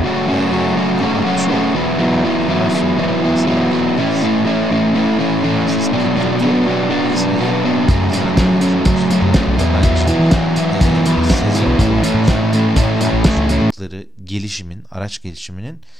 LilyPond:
<<
  \new Staff \with { instrumentName = "Overdriven electric guitar" } { \time 4/4 \key a \major \tempo 4 = 123 <fis, cis fis a cis' fis'>8 <fis, cis fis a cis' fis'>8 <fis, cis fis a cis' fis'>8 <fis, cis fis a cis' fis'>8 <fis, cis fis a cis' fis'>8 <fis, cis fis a cis' fis'>8 <fis, cis fis a cis' fis'>8 <e fis b e'>8 | <e fis b e'>8 <e fis b e'>8 <e fis b e'>8 <e fis b e'>8 <e fis b e'>8 <e fis b e'>8 <e fis b e'>8 <e fis b e'>8 | <a, e a cis' e'>8 <a, e a cis' e'>8 <a, e a cis' e'>8 <a, e a cis' e'>8 <a, e a cis' e'>8 <a, e a cis' e'>8 <a, e a cis' e'>8 <a, e a cis' e'>8 | <b, fis b d'>8 <b, fis b d'>8 <b, fis b d'>8 <b, fis b d'>8 <b, fis b d'>8 <b, fis b d'>8 <b, fis b d'>8 <b, fis b d'>8 |
<fis, cis fis a cis'>8 <fis, cis fis a cis'>8 <fis, cis fis a cis'>8 <fis, cis fis a cis'>8 <fis, cis fis a cis'>8 <fis, cis fis a cis'>8 <fis, cis fis a cis'>8 <e fis b e'>8 | <e fis b e'>8 <e fis b e'>8 <e fis b e'>8 <e fis b e'>8 <e fis b e'>8 <e fis b e'>8 <e fis b e'>8 <e fis b e'>8 | <a, e a cis' e'>8 <a, e a cis' e'>8 <a, e a cis' e'>8 <a, e a cis' e'>8 <a, e a cis' e'>8 <a, e a cis' e'>8 <a, e a cis' e'>8 <a, e a cis' e'>8 | }
  \new Staff \with { instrumentName = "Fingered electric bass" } { \clef bass \time 4/4 \key a \major r1 | r1 | r1 | r1 |
fis,8 r16 fis4~ fis16 fis8. fis,16 r16 b,,16 e,8~ | e,8. e4~ e16 e8. e,16 r16 gis,8 b,,16 | a,,8 r16 a,4~ a,16 a,8. a,,16 r16 cis,8 a,16 | }
  \new DrumStaff \with { instrumentName = "Drums" } \drummode { \time 4/4 r4 r4 r4 r4 | r4 r4 r4 r4 | r4 r4 r4 r4 | r4 r4 r4 r4 |
<hh bd>8 hh8 <hh bd sn>8 hh8 <hh bd>8 hh8 <hh bd sn>8 hh8 | <hh bd>8 hh8 <hh bd sn>8 hh8 <hh bd>16 sn16 hh8 <hh bd sn>8 hh8 | <hh bd>8 hh8 <hh bd sn>8 hh8 <hh bd>8 hh8 <hh bd sn>8 hh8 | }
>>